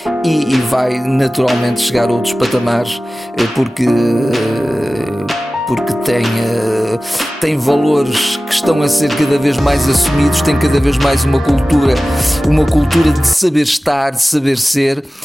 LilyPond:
<<
  \new Staff \with { instrumentName = "Accordion" } { \time 4/4 \key ees \major \tempo 4 = 126 r1 | r1 | r1 | r1 |
r1 | <ees f' g'>1 | <d c' f'>1 | }
  \new Staff \with { instrumentName = "Accordion" } { \time 4/4 \key ees \major r1 | r1 | r1 | r1 |
r1 | bes1~ | bes1 | }
  \new Staff \with { instrumentName = "Grand piano" } { \time 4/4 \key ees \major r1 | r1 | r2. f''8 bes''8 | r1 |
r1 | r1 | r1 | }
  \new Staff \with { instrumentName = "Grand piano" } { \time 4/4 \key ees \major <aes ces' f'>2. <aes ces' f'>4 | <g ees' f'>1 | <d bes c' d'>1 | <g ees' f'>1 |
<aes ces' f'>2 <g bes d'>2 | <f g ees'>8 r16 <f g f'>16 <f g ees'>4~ <f g ees'>16 r4. r16 | <bes c' d'>8 r16 <bes c' d'>16 <bes c' d'>4~ <bes c' d'>16 r4. r16 | }
  \new Staff \with { instrumentName = "FM bass" } { \clef bass \time 4/4 \key ees \major r1 | r1 | r1 | r1 |
r1 | ees,8. bes,,8 ees,8. ees,8. bes,,8 ees,8. | d,8. f,8 d,8. d,8. f,8 d,8. | }
  \new DrumStaff \with { instrumentName = "Drums" } \drummode { \time 4/4 r4 <hc sn>4 r4 <hc sn>4 | r4 <hc sn>4 r4 <hc sn>4 | r4 <hc sn>4 r4 <hc sn>4 | r4 <hc sn>4 r4 <hc sn>4 |
r4 <hc sn>4 r4 <hc sn>4 | <cymc bd>8. bd16 <hc sn>4 r8 bd8 <hc sn>4 | <hh bd>8 hh16 bd16 <hc hh sn>8 <hh bd>8 <hh bd>8 <hh bd>8 <hc hh sn>8 hh8 | }
>>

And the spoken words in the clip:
e, e vai naturalmente chegar a outros patamares, eh, porque porque tem, uh, tem valores que estão a ser cada vez mais assumidos, tem cada vez mais uma cultura, uma cultura de saber estar, de saber ser,